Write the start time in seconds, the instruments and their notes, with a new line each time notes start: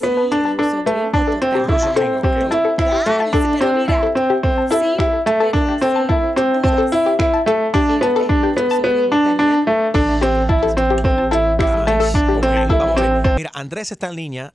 0.03 grand piano B3
0.17 synth arpeggio sound B4
0.32 grand piano D4, closed hi-hat
0.45 synth arpeggio sound A5
0.59 grand piano D4, synth arpeggio sound A4
0.86 grand piano A3, synth arpeggio sound B4, closed hi-hat
1.13 grand piano D4, synth arpeggio sound A5, kick
1.28 synth arpeggio sound A4
1.42 grand piano C4, closed hi-hat
1.55 synth arpeggio sound G4
1.69 grand piano E4, kick
1.83 synth arpeggio sound A5
1.96 grand piano C4, synth arpeggio sound A4, closed hi-hat
2.23 grand piano C4, synth arpeggio sound G4, kick
2.51 grand piano E4, synth arpeggio sound A5, closed hi-hat
2.65 synth arpeggio sound A4
2.78 grand piano E4, finger snap, kick
2.92 synth arpeggio sound G4
3.06 grand piano A3, closed hi-hat
3.20 synth arpeggio sound A5
3.33 grand piano D4, synth arpeggio sound A4, kick
3.61 grand piano C4, synth arpeggio sound G4, closed hi-hat
3.88 grand piano E4, synth arpeggio sound A5, kick
4.03 synth arpeggio sound A4
4.15 grand piano C4, closed hi-hat
4.30 synth arpeggio sound G4
4.43 grand piano C4, kick
4.58 synth arpeggio sound A5
4.71 grand piano E4, synth arpeggio sound A4, closed hi-hat
4.98 grand piano E4, synth arpeggio sound G4, finger snap, kick
5.26 grand piano A3, synth arpeggio sound A5, closed hi-hat
5.40 synth arpeggio sound A4
5.53 grand piano D4, kick
5.69 synth arpeggio sound G4
5.81 grand piano C4, closed hi-hat
5.96 synth arpeggio sound A5
6.09 grand piano E4, synth arpeggio sound A4, kick
6.36 grand piano C4, synth arpeggio sound G4, closed hi-hat
6.64 grand piano C4, synth arpeggio sound A5, kick
6.78 synth arpeggio sound A4
6.92 grand piano E4, closed hi-hat
7.06 synth arpeggio sound G4
7.19 grand piano E4, finger snap, kick
7.34 synth arpeggio sound A5
7.46 grand piano A3, synth arpeggio sound A4, closed hi-hat
7.74 grand piano D4, synth arpeggio sound G4, kick
8.01 grand piano B3, synth arpeggio sound A5, closed hi-hat
8.16 synth arpeggio sound A4
8.29 grand piano D4, kick
8.43 synth arpeggio sound G4
8.57 grand piano B3, closed hi-hat
8.71 synth arpeggio sound A5
8.84 grand piano B3
9.12 grand piano D4
9.39 grand piano D4
9.67 grand piano A3
9.94 analog synth bass A1, grand piano D4, synth arpeggio sound A4, kick, crash
10.22 grand piano C4, synth arpeggio sound G4, closed hi-hat
10.49 grand piano E4, synth arpeggio sound A5, kick
10.63 synth arpeggio sound A4
10.77 grand piano C4, closed hi-hat
10.91 synth arpeggio sound G4
11.04 grand piano C4, kick
11.18 synth arpeggio sound A5
11.31 grand piano E4, synth arpeggio sound A4, closed hi-hat
11.59 grand piano E4, synth arpeggio sound G4, finger snap, kick
11.87 grand piano A3, synth arpeggio sound A5, closed hi-hat
12.00 synth arpeggio sound A4
12.14 grand piano D4, kick
12.28 synth arpeggio sound G4
12.43 grand piano C4, closed hi-hat
12.56 synth arpeggio sound A5
12.69 grand piano E4, synth arpeggio sound A4, kick
12.97 grand piano C4, synth arpeggio sound G4, closed hi-hat
13.24 grand piano C4, synth arpeggio sound A5, kick